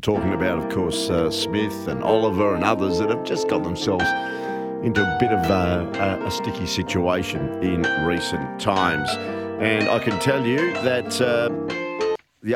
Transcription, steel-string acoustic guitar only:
0.14 C3 G3 A#3 E4 A#4
0.44 A#3
0.62 G3
0.93 E4
1.09 G2
1.41 A#4
1.59 G3
1.90 A#3
2.07 F3 A4
2.39 D#4
2.56 C4
2.88 A4
3.03 C3
3.36 A4
3.50 D#3
3.81 D3
3.98 C3 G3 A#3 E4 A#4
4.32 A#4
4.47 G3
4.96 G2
5.27 A#3
5.43 G3 E4
5.75 A#3
5.92 C3
6.21 A#4
6.38 G3
6.86 G2
7.18 A#3
7.35 G3 E4
7.65 A#3
7.82 C3
8.15 A#4
8.32 G3
8.79 G2
9.10 A#3
9.27 G3 E4
9.59 A#3
9.76 C3
10.07 A#4
10.25 G3
10.70 G2
11.05 A#3
11.21 D3
11.49 E3
11.68 F3
11.99 A4

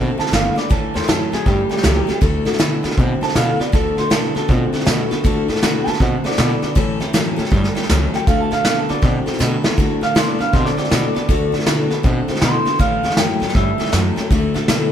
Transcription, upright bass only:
0.19 muted upright bass stroke
0.32 G1
0.71 A1
0.95 E2
1.09 F#2
1.33 A2
1.46 G2
1.71 muted upright bass stroke
1.84 C#2
2.09 muted upright bass stroke
2.22 D2
2.46 A2
2.60 B2
2.84 D3
2.98 B2
3.22 muted upright bass stroke
3.35 B2
3.60 muted upright bass stroke
3.73 D2
3.98 A2
4.11 B2
4.36 D3
4.49 B2
4.73 muted upright bass stroke
4.87 B2
5.12 muted upright bass stroke
5.49 A2
5.63 B2
6.01 B2
6.25 muted upright bass stroke
6.38 B2
6.63 muted upright bass stroke
7.00 E2
7.14 F#2
7.38 A2
7.52 G2
7.77 muted upright bass stroke
7.90 C#2
8.15 muted upright bass stroke
8.27 D2
8.52 A2
8.65 B2
8.90 D3
9.03 B2
9.27 muted upright bass stroke
9.40 B2
9.65 muted upright bass stroke
10.02 A2
10.15 B2
10.54 B2
10.78 muted upright bass stroke
10.91 B2
11.16 muted upright bass stroke
11.29 D2
11.53 A2
11.67 B2
12.04 B2
12.29 muted upright bass stroke
12.42 B2
12.66 muted upright bass stroke
12.80 A1
13.04 E2
13.17 F#2
13.41 A2
13.55 G2
13.80 muted upright bass stroke
13.93 F#2
14.17 muted upright bass stroke
14.31 D2
14.55 A2
14.69 B2

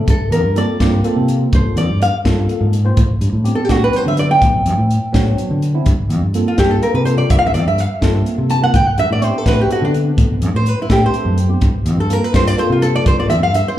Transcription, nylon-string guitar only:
0.10 A4
0.32 A#4
0.58 D5
1.55 C5
1.78 D5
2.02 F5
3.55 A4
3.65 G4
3.71 F#4
3.84 B4
3.96 C5
4.08 E5
4.19 D5
4.31 G5
6.48 F4
6.59 G4
6.71 A4
6.83 A#4
6.95 B4
7.05 C5
7.18 D5
7.30 E5
7.39 F5
7.47 E5
7.54 D5
7.68 E5
7.80 F5
8.50 A5
8.64 F#5
8.76 G5
8.88 F#5
8.99 E5
9.13 D5
9.24 C5
9.38 A4
9.48 B4
9.61 G4
9.72 F#4
9.85 D4
10.56 C5
10.69 B4
10.82 E4
10.92 G4
11.06 C5
12.00 A4
12.13 A#4
12.24 B4
12.36 C5
12.47 D5
12.59 C5
12.72 F4
12.82 A4
12.96 D5
13.07 C5
13.20 D5
13.30 E5
13.43 F5
13.55 E5
13.68 C5

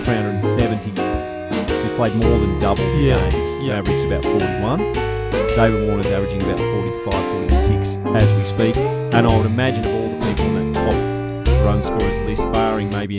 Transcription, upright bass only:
0.04 G#2
0.59 F#2
1.13 F2
1.67 D#2
2.05 muted upright bass stroke
2.22 C#2
2.76 C2
3.30 D#2
3.68 muted upright bass stroke
3.85 C#2
4.23 muted upright bass stroke
4.39 B1
4.94 G#1
5.48 A1
6.03 B1
6.57 A#1
6.94 muted upright bass stroke
7.11 F2
7.48 muted upright bass stroke
7.65 G2
8.19 G#2
8.38 G2
8.56 F2
8.74 C3
9.28 G2
9.82 F2
10.01 D#2
10.19 C2
10.37 D2
10.91 A#1
11.45 C2
11.83 muted upright bass stroke
12.00 F1
12.54 A1

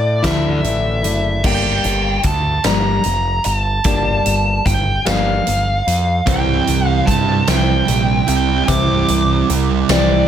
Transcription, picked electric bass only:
Already playing: A2
0.24 D2
0.63 A1
1.03 F#1
1.44 G1
1.85 G1
2.24 D2
2.65 G1
3.06 F1
3.46 G1
3.85 G1
4.26 G1
4.66 G1
5.07 G1
5.48 G1
5.87 F2
6.27 C2
6.68 C2
7.08 G2
7.48 C2
7.88 A#1
8.28 C2
8.69 C2
9.09 C2
9.50 C2
9.89 C2

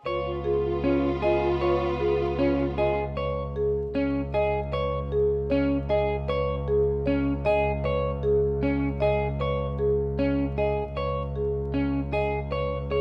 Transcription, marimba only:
0.05 B4
0.44 G#4
0.84 C#5
1.23 D#5
1.61 B4
2.00 G#4
2.39 C#5
2.78 D#5
3.17 B4
3.56 G#4
3.95 C#5
4.34 D#5
4.72 B4
5.12 G#4
5.50 C#5
5.89 D#5
6.28 B4
6.68 G#4
7.06 C#5
7.45 D#5
7.84 B4
8.23 G#4
8.63 C#5
9.00 D#5
9.40 B4
9.79 G#4
10.19 C#5
10.58 D#5
10.97 B4
11.36 G#4
11.74 C#5
12.13 D#5
12.51 B4
12.90 G#4

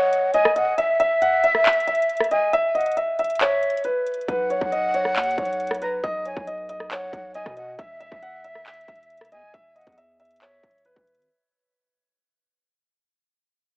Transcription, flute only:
Already playing: F#5
0.34 G#5
0.56 F#5
0.78 E5
2.31 G#5
2.75 F#5
3.41 E5
4.28 F#5
5.82 A#5
6.26 G#5
6.91 F#5
7.35 G#5
7.57 F#5
7.79 E5
9.32 G#5
9.76 F#5
10.42 E5

